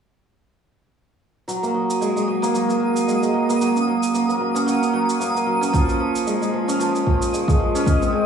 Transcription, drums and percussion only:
1.49 shaker
1.64 shaker
1.90 shaker
2.02 shaker
2.17 shaker
2.43 shaker
2.55 shaker
2.70 shaker
2.96 shaker
3.08 shaker
3.23 shaker
3.50 shaker
3.61 shaker
3.76 shaker
4.03 shaker
4.15 shaker
4.30 shaker
4.56 shaker
4.68 shaker
4.83 shaker
5.09 shaker
5.21 shaker
5.36 shaker
5.63 shaker
5.74 kick, shaker
5.89 shaker
6.16 shaker
6.27 shaker
6.42 shaker
6.69 shaker
6.81 shaker
6.95 shaker
7.07 kick
7.22 shaker
7.34 shaker
7.48 kick, shaker
7.75 shaker
7.86 kick, shaker
8.02 shaker

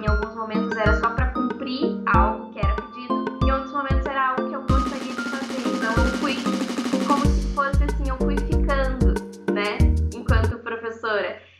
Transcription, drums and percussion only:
0.08 kick
0.23 cross-stick
0.71 cross-stick
0.86 kick
1.03 cross-stick
1.18 kick
1.50 cross-stick
2.14 kick
2.63 kick
2.78 cross-stick
3.27 cross-stick
3.41 kick
3.90 kick
4.06 cross-stick
4.38 cross-stick
4.69 kick, snare
4.78 snare
4.86 snare
4.94 snare
5.01 snare
5.10 snare
5.18 snare
5.26 snare
5.33 snare
5.42 snare
5.50 snare
5.58 snare
5.65 snare
5.74 snare
5.82 snare
5.90 snare
5.97 kick, snare
6.06 snare
6.14 snare
6.21 snare
6.29 snare
6.37 snare
6.46 snare
6.53 snare
6.61 snare
6.69 snare
6.78 snare
6.85 snare
6.93 snare
7.01 snare
7.10 snare
7.17 snare
7.25 kick, crash, shaker, maracas
7.41 maracas, shaker
7.56 maracas, shaker
7.73 kick, shaker, maracas
7.88 cross-stick, shaker, maracas
8.05 maracas, shaker
8.20 shaker, maracas
8.37 cross-stick, shaker, maracas
8.52 kick, maracas, shaker
8.69 shaker, maracas
8.84 maracas, shaker
9.01 kick, maracas, shaker
9.16 cross-stick, shaker, maracas
9.33 shaker, maracas
9.48 cross-stick, shaker
9.65 maracas, shaker
9.80 kick, shaker, maracas
9.97 maracas, shaker
10.12 closed hi-hat, maracas, shaker
10.28 kick, shaker, maracas
10.44 cross-stick, shaker, maracas

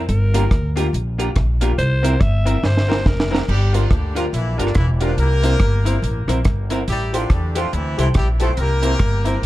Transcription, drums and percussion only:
0.09 closed hi-hat
0.34 closed hi-hat
0.51 kick, cross-stick, closed hi-hat
0.77 closed hi-hat
0.94 closed hi-hat
1.20 closed hi-hat
1.36 kick, cross-stick, closed hi-hat
1.61 closed hi-hat
1.79 closed hi-hat
2.04 closed hi-hat
2.21 kick, cross-stick, closed hi-hat
2.47 closed hi-hat
2.64 snare
2.77 snare
2.92 snare
3.06 kick, snare
3.20 snare
3.35 snare
3.49 crash
3.74 closed hi-hat
3.91 kick, cross-stick, closed hi-hat
4.16 closed hi-hat
4.34 closed hi-hat
4.59 closed hi-hat
4.67 cross-stick
4.75 kick, cross-stick, closed hi-hat
5.01 closed hi-hat
5.18 closed hi-hat
5.44 closed hi-hat
5.60 kick, cross-stick, closed hi-hat
5.86 closed hi-hat
6.04 closed hi-hat
6.28 cross-stick, closed hi-hat
6.45 kick, cross-stick, closed hi-hat
6.70 closed hi-hat
6.88 closed hi-hat
7.14 closed hi-hat
7.30 kick, cross-stick, closed hi-hat
7.55 closed hi-hat
7.73 closed hi-hat
7.99 closed hi-hat
8.14 kick, cross-stick, closed hi-hat
8.40 closed hi-hat
8.57 closed hi-hat
8.83 closed hi-hat
8.99 kick, cross-stick, closed hi-hat
9.26 closed hi-hat

